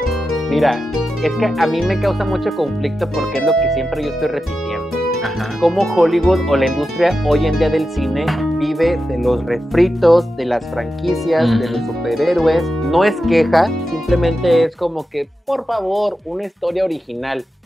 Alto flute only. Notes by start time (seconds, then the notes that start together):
0.01 A4
0.05 G4
0.27 G4
0.70 F4
0.93 G4
1.06 A#4
1.13 G#4
1.55 G4
1.78 D#4
3.11 G#4
3.33 B4
4.01 B4
4.47 G#4
4.90 G#4
5.11 F#4
5.34 E4
5.41 F#4
5.48 E4
5.77 F#4
6.19 C#4
6.66 E4
6.87 F#4
7.08 D#4
7.30 D#4
7.49 D#4
11.07 F#4
11.72 D#4
12.16 F4
12.38 F#4
13.22 E4
13.66 D#4
13.87 C#4
14.08 C#4